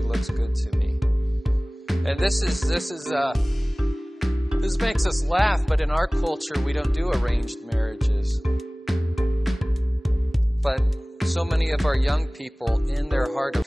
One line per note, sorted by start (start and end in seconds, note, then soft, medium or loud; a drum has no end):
0.00 0.22 A1 loud
0.15 snare loud
0.29 0.66 B1 medium
0.29 0.43 C4 medium
0.29 0.43 G4 medium
0.29 0.43 A4 medium
0.29 kick medium
0.29 cross-stick medium
0.73 0.97 C2 medium
0.73 0.86 C4 medium
0.73 0.87 G4 medium
0.73 0.87 A4 medium
0.73 kick loud
1.02 1.39 A1 loud
1.02 1.42 C4 medium
1.02 1.42 G4 medium
1.02 1.43 A4 medium
1.02 kick loud
1.46 1.58 A1 medium
1.46 1.59 C4 medium
1.46 1.59 G4 medium
1.46 1.60 A4 medium
1.46 kick medium
1.89 2.14 E2 medium
1.89 2.03 C4 medium
1.89 2.03 G4 medium
1.89 2.03 A4 medium
1.89 snare loud
2.18 2.55 A1 loud
2.18 2.32 C4 medium
2.18 2.32 G4 medium
2.18 2.32 A4 loud
2.48 snare loud
2.62 2.75 A1 medium
2.62 2.76 C4 medium
2.62 2.76 G4 medium
2.62 2.76 A4 medium
2.62 cross-stick medium
2.77 snare medium
3.06 3.19 C4 medium
3.06 3.20 G4 medium
3.06 3.20 A4 medium
3.35 3.72 E1 loud
3.35 3.75 D4 medium
3.35 3.75 E4 medium
3.35 3.76 G4 medium
3.35 kick loud
3.35 crash medium
3.79 3.91 G1 medium
3.79 3.92 D4 medium
3.79 3.92 E4 medium
3.79 3.93 G4 medium
4.22 4.47 B1 medium
4.22 4.36 D4 medium
4.22 4.36 E4 medium
4.22 4.36 G4 medium
4.22 snare loud
4.51 4.88 E1 loud
4.51 4.92 D4 medium
4.51 4.92 E4 medium
4.51 4.92 G4 loud
4.81 snare loud
4.95 5.32 F1 medium
4.95 5.09 D4 medium
4.95 5.09 E4 medium
4.95 5.09 G4 medium
4.95 kick medium
4.95 cross-stick medium
5.39 5.63 G1 medium
5.39 5.53 D4 medium
5.39 5.53 E4 medium
5.39 5.53 G4 medium
5.39 kick loud
5.68 6.05 E1 loud
5.68 kick loud
5.68 closed hi-hat medium
5.97 closed hi-hat medium
6.12 6.24 E1 medium
6.12 6.25 D4 medium
6.12 6.25 E4 medium
6.12 6.26 G4 medium
6.26 closed hi-hat medium
6.55 6.80 B1 medium
6.55 6.69 D4 medium
6.55 6.69 E4 medium
6.55 6.69 G4 medium
6.55 snare loud
6.55 closed hi-hat medium
6.84 7.21 E1 loud
6.84 7.25 D4 medium
6.84 7.25 E4 medium
6.84 7.25 G4 loud
6.84 kick medium
6.84 closed hi-hat medium
7.14 kick medium
7.14 snare loud
7.14 closed hi-hat medium
7.28 7.40 E1 medium
7.28 7.42 D4 medium
7.28 7.42 E4 medium
7.28 7.42 G4 medium
7.28 kick loud
7.28 cross-stick medium
7.43 closed hi-hat medium
7.72 7.86 D4 medium
7.72 7.86 E4 medium
7.72 7.86 G4 medium
7.72 kick medium
7.72 closed hi-hat medium
8.01 8.38 A1 loud
8.01 8.41 C4 medium
8.01 8.41 G4 medium
8.01 8.42 A4 loud
8.01 kick loud
8.01 closed hi-hat medium
8.30 closed hi-hat medium
8.45 8.57 C2 medium
8.45 8.58 C4 medium
8.45 8.59 G4 medium
8.45 8.59 A4 medium
8.60 closed hi-hat medium
8.89 9.13 E2 loud
8.89 9.02 C4 medium
8.89 9.02 G4 medium
8.89 9.02 A4 medium
8.89 snare loud
8.89 closed hi-hat medium
9.18 9.54 A1 loud
9.18 9.58 C4 medium
9.18 9.58 G4 medium
9.18 9.58 A4 loud
9.18 closed hi-hat medium
9.47 snare loud
9.47 closed hi-hat medium
9.61 9.98 B1 medium
9.61 9.75 C4 medium
9.61 9.75 G4 medium
9.61 9.75 A4 medium
9.61 kick medium
9.61 cross-stick medium
9.76 closed hi-hat medium
10.05 10.29 C2 medium
10.05 10.19 C4 medium
10.05 10.19 G4 medium
10.05 10.19 A4 medium
10.05 kick loud
10.05 closed hi-hat medium
10.34 10.71 A1 loud
10.34 kick loud
10.34 closed hi-hat medium
10.63 closed hi-hat medium
10.78 10.90 A1 medium
10.78 10.91 C4 medium
10.78 10.91 G4 medium
10.78 10.92 A4 medium
10.78 kick medium
10.93 closed hi-hat medium
11.22 11.46 E2 medium
11.22 11.35 C4 medium
11.22 11.35 G4 medium
11.22 11.35 A4 medium
11.22 snare loud
11.22 closed hi-hat medium
11.51 11.87 A1 loud
11.51 11.91 C4 medium
11.51 11.91 G4 medium
11.51 11.91 A4 loud
11.51 kick medium
11.51 closed hi-hat medium
11.80 kick medium
11.80 snare loud
11.80 closed hi-hat medium
11.94 12.06 A1 medium
11.94 12.08 C4 medium
11.94 12.08 G4 medium
11.94 12.08 A4 medium
11.94 kick loud
11.94 cross-stick medium
12.09 kick loud
12.09 snare medium
12.67 13.04 E1 loud
12.67 13.07 D4 medium
12.67 13.08 E4 medium
12.67 13.08 G4 loud
12.67 kick loud
12.67 closed hi-hat medium
12.96 closed hi-hat medium
13.11 13.23 G1 medium
13.11 13.51 D4 medium
13.11 13.51 E4 medium
13.11 13.51 G4 medium
13.11 13.21 B4 medium
13.26 closed hi-hat medium
13.54 13.62 B1 medium
13.54 13.62 D4 medium
13.54 13.62 E4 medium
13.54 13.62 G4 medium
13.54 13.62 A4 medium
13.54 snare loud
13.54 closed hi-hat medium